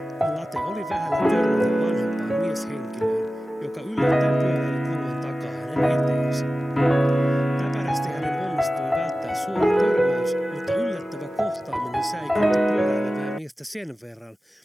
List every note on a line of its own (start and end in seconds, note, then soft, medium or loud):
0.00 1.18 C#3 medium
0.00 1.20 B3 medium
0.00 1.22 E4 medium
0.00 0.58 D#5 medium
0.21 0.40 E5 medium
0.56 0.88 B5 medium
0.91 1.11 G#5 medium
1.12 1.45 E5 medium
1.19 3.97 F#3 medium
1.19 3.98 C#4 medium
1.25 4.00 E4 medium
1.25 1.56 G#4 medium
1.25 4.01 G#4 medium
1.30 4.03 A3 medium
1.30 4.04 B4 medium
1.60 2.26 B4 medium
2.30 2.61 C#5 medium
3.01 3.20 A4 medium
3.98 5.71 C#3 medium
4.02 5.74 B3 medium
4.07 5.76 E4 medium
4.12 5.79 D#5 medium
5.76 6.75 C#3 medium
5.76 6.80 B3 medium
5.80 6.84 E4 soft
5.80 6.85 D#5 medium
6.76 9.55 C#3 medium
6.81 9.57 B3 medium
6.86 9.59 E4 medium
6.91 9.62 C#5 medium
7.88 8.20 G#5 medium
8.22 8.55 F#5 medium
8.58 8.90 E5 medium
8.92 9.24 E5 medium
9.28 9.60 F#5 medium
9.55 11.64 F#3 medium
9.60 11.66 E4 medium
9.60 9.93 G#4 loud
9.65 11.69 G#4 medium
9.70 9.74 A#4 medium
9.76 11.74 B4 medium
9.97 10.63 B4 medium
10.68 10.99 C#5 medium
11.39 11.57 E5 medium
11.73 11.93 B5 medium
11.94 12.27 G#5 medium
12.30 12.62 E5 medium
12.35 13.39 G#3 medium
12.40 13.39 D#4 medium
12.40 12.73 D#5 loud
12.45 13.39 F#4 medium
12.50 13.39 B4 medium
12.78 13.39 C#5 medium